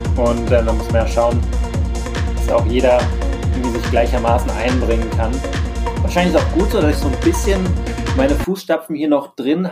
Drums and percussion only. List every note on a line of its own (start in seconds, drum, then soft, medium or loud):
0.04 kick loud
0.04 closed hi-hat medium
0.04 ride medium
0.16 closed hi-hat medium
0.16 ride soft
0.26 open hi-hat loud
0.26 ride medium
0.37 closed hi-hat medium
0.37 ride soft
0.47 kick loud
0.47 snare loud
0.47 closed hi-hat medium
0.47 open hi-hat medium
0.58 closed hi-hat medium
0.58 ride soft
0.68 open hi-hat loud
0.68 ride medium
0.79 closed hi-hat medium
0.79 ride soft
0.89 kick loud
0.89 closed hi-hat medium
0.89 ride medium
1.01 closed hi-hat medium
1.11 open hi-hat loud
1.11 ride medium
1.22 closed hi-hat medium
1.22 ride soft
1.31 kick loud
1.31 closed hi-hat medium
1.31 ride medium
1.43 closed hi-hat medium
1.43 ride soft
1.53 open hi-hat loud
1.53 ride medium
1.64 closed hi-hat medium
1.74 kick loud
1.74 closed hi-hat medium
1.74 ride medium
1.85 closed hi-hat soft
1.95 open hi-hat loud
1.95 ride medium
2.06 cross-stick loud
2.06 closed hi-hat medium
2.16 kick loud
2.16 snare loud
2.16 clap loud
2.16 closed hi-hat medium
2.16 ride medium
2.27 closed hi-hat soft
2.27 ride soft
2.37 open hi-hat loud
2.37 ride medium
2.48 cross-stick loud
2.48 closed hi-hat medium
2.58 kick loud
2.58 closed hi-hat medium
2.58 ride medium
2.69 closed hi-hat medium
2.69 ride soft
2.79 open hi-hat loud
2.79 ride medium
2.90 open hi-hat medium
3.00 kick loud
3.00 snare loud
3.00 clap loud
3.00 closed hi-hat medium
3.00 ride medium
3.12 closed hi-hat soft
3.22 cross-stick loud
3.22 open hi-hat loud
3.22 ride medium
3.33 cross-stick medium
3.33 closed hi-hat medium
3.43 kick loud
3.43 closed hi-hat medium
3.43 ride medium
3.54 clap soft
3.54 closed hi-hat soft
3.54 ride soft
3.64 open hi-hat loud
3.64 ride medium
3.75 cross-stick loud
3.75 closed hi-hat soft
3.75 ride soft
3.85 kick loud
3.85 snare loud
3.85 clap loud
3.85 closed hi-hat medium
3.85 open hi-hat medium
3.96 closed hi-hat soft
3.96 ride soft
4.06 open hi-hat loud
4.06 ride medium
4.17 cross-stick loud
4.17 closed hi-hat medium
4.17 ride soft
4.27 kick loud
4.27 closed hi-hat medium
4.27 ride medium
4.38 closed hi-hat medium
4.48 open hi-hat loud
4.48 ride medium
4.59 clap soft
4.59 closed hi-hat medium
4.59 ride soft
4.70 kick loud
4.70 snare loud
4.70 clap loud
4.70 closed hi-hat medium
4.70 ride medium
4.81 closed hi-hat medium
4.91 cross-stick loud
4.91 open hi-hat loud
4.91 ride medium
5.02 cross-stick medium
5.02 closed hi-hat medium
5.12 kick loud
5.12 closed hi-hat medium
5.12 ride medium
5.23 closed hi-hat medium
5.33 open hi-hat loud
5.33 ride medium
5.44 cross-stick medium
5.44 closed hi-hat medium
5.54 kick loud
5.54 snare loud
5.54 clap loud
5.54 closed hi-hat medium
5.54 ride medium
5.65 closed hi-hat medium
5.65 ride soft
5.75 open hi-hat loud
5.75 ride medium
5.87 cross-stick loud
5.87 closed hi-hat medium
5.97 kick loud
5.97 closed hi-hat medium
5.97 ride medium
6.07 closed hi-hat medium
6.07 ride soft
6.17 open hi-hat loud
6.17 ride medium
6.29 open hi-hat medium
6.38 kick loud
6.38 snare loud
6.38 clap loud
6.38 closed hi-hat medium
6.38 ride medium
6.50 closed hi-hat medium
6.59 cross-stick loud
6.59 open hi-hat loud
6.59 ride medium
6.71 cross-stick loud
6.71 closed hi-hat medium
6.81 kick loud
6.81 closed hi-hat medium
6.81 ride medium
6.92 cross-stick medium
6.92 clap soft
6.92 closed hi-hat medium
6.92 ride soft
7.02 kick medium
7.02 open hi-hat loud
7.02 ride medium
7.13 cross-stick loud
7.13 closed hi-hat medium
7.13 ride soft
7.23 kick loud
7.23 snare loud
7.23 clap loud
7.23 closed hi-hat medium
7.23 open hi-hat medium
7.34 closed hi-hat medium
7.34 ride soft
7.44 open hi-hat loud
7.44 ride medium
7.55 cross-stick loud
7.55 closed hi-hat medium
7.55 ride soft
7.65 kick loud
7.65 closed hi-hat medium
7.65 ride medium
7.76 closed hi-hat medium
7.87 snare medium
7.87 open hi-hat loud
7.87 ride medium
7.98 snare medium
7.98 closed hi-hat medium
7.98 ride soft
8.07 kick loud
8.07 snare loud
8.07 snare medium
8.07 clap loud
8.07 closed hi-hat medium
8.07 ride loud
8.19 snare medium
8.19 closed hi-hat medium
8.29 open hi-hat loud
8.29 ride medium
8.40 snare medium
8.40 open hi-hat medium